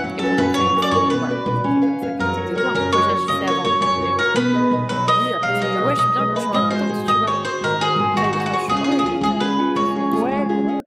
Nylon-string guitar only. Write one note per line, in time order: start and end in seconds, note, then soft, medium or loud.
0.04 0.39 F#3 medium
0.22 0.38 C#4 soft
0.22 0.39 F#4 soft
0.22 0.39 B4 soft
0.40 0.54 C#4 soft
0.40 0.54 F#4 soft
0.40 0.54 B4 medium
0.60 0.93 F#3 medium
0.76 0.94 C#4 soft
0.76 0.94 F#4 soft
0.76 0.95 A#4 medium
0.95 1.08 C#4 soft
0.95 1.08 F#4 soft
0.95 1.09 A#4 medium
1.13 1.30 B3 medium
1.30 1.45 F#4 soft
1.30 1.46 B4 soft
1.30 1.46 D5 medium
1.46 1.61 F#4 soft
1.46 1.61 B4 soft
1.46 1.62 D5 medium
1.64 2.00 C#4 medium
1.82 2.01 B4 soft
1.82 2.02 C#5 soft
1.82 2.01 F5 soft
2.02 2.16 B4 soft
2.02 2.17 C#5 soft
2.02 2.17 F5 soft
2.20 2.55 F#3 medium
2.37 2.54 F#4 soft
2.37 2.54 A#4 soft
2.37 2.55 C#5 soft
2.55 2.85 F#4 soft
2.55 2.85 A#4 soft
2.55 2.85 C#5 soft
2.74 3.10 C#3 medium
2.93 3.08 F#4 soft
2.93 3.09 A#4 soft
2.93 3.10 C#5 soft
3.10 3.39 F#4 soft
3.10 3.39 A#4 soft
3.10 3.40 C#5 soft
3.29 3.64 C#3 medium
3.49 3.64 F#4 soft
3.49 3.65 A#4 soft
3.49 3.65 C#5 medium
3.65 3.93 F#4 soft
3.65 3.94 A#4 soft
3.65 3.94 C#5 medium
3.82 4.17 C#3 medium
4.01 4.18 F#4 soft
4.01 4.17 A#4 soft
4.01 4.19 C#5 medium
4.18 4.33 F#4 soft
4.18 4.32 A#4 soft
4.18 4.33 C#5 medium
4.36 4.71 B3 medium
4.53 4.71 G#4 soft
4.53 4.71 B4 soft
4.53 4.72 D#5 medium
4.72 5.01 G#4 soft
4.72 5.01 B4 soft
4.72 5.02 D#5 medium
4.91 5.25 F#3 medium
5.07 5.23 G#4 soft
5.07 5.24 B4 soft
5.07 5.24 D#5 medium
5.25 5.54 G#4 soft
5.25 5.54 B4 soft
5.25 5.54 D#5 medium
5.42 5.78 F#3 medium
5.62 5.77 G#4 soft
5.62 5.78 B4 soft
5.62 5.78 D#5 soft
5.79 6.09 G#4 soft
5.79 6.09 B4 soft
5.79 6.09 D#5 soft
5.99 6.34 F#3 soft
6.18 6.34 G#4 soft
6.18 6.34 B4 soft
6.18 6.34 D#5 soft
6.35 6.49 G#4 soft
6.35 6.50 B4 soft
6.35 6.50 D#5 soft
6.53 6.89 G#3 medium
6.71 6.89 F#4 soft
6.71 6.88 G#4 soft
6.71 6.89 C5 soft
6.89 7.19 F#4 soft
6.89 7.19 G#4 soft
6.89 7.20 C5 soft
7.08 7.43 D#3 soft
7.27 7.43 F#4 soft
7.27 7.44 G#4 soft
7.27 7.44 C5 soft
7.45 7.73 F#4 soft
7.45 7.73 G#4 soft
7.45 7.73 C5 soft
7.64 7.98 D#3 medium
7.81 7.97 F#4 soft
7.81 7.99 G#4 soft
7.81 7.98 C5 soft
7.98 8.26 F#4 soft
7.98 8.27 G#4 soft
7.98 8.27 C5 medium
8.16 8.50 D#3 medium
8.34 8.52 F#4 soft
8.34 8.51 G#4 soft
8.34 8.52 C5 soft
8.53 8.66 F#4 soft
8.53 8.66 G#4 soft
8.53 8.66 C5 soft
8.71 9.04 C#3 medium
8.88 9.05 C#4 soft
8.88 9.05 F4 soft
8.88 9.06 G#4 soft
9.06 9.34 C#4 soft
9.06 9.34 F4 soft
9.06 9.35 G#4 soft
9.23 9.57 G#3 medium
9.40 9.57 C#4 soft
9.40 9.59 F4 soft
9.40 9.58 G#4 soft
9.59 9.87 C#4 soft
9.59 9.88 F4 soft
9.59 9.88 G#4 soft
9.76 10.11 G#3 medium
9.95 10.12 C#4 soft
9.95 10.11 F4 soft
9.95 10.12 G#4 soft
10.13 10.42 C#4 soft
10.13 10.42 F4 soft
10.13 10.42 G#4 soft
10.31 10.67 G#3 medium
10.49 10.67 C#4 soft
10.49 10.67 F4 soft
10.49 10.67 G#4 soft
10.68 10.80 C#4 soft
10.68 10.80 F4 soft
10.68 10.80 G#4 soft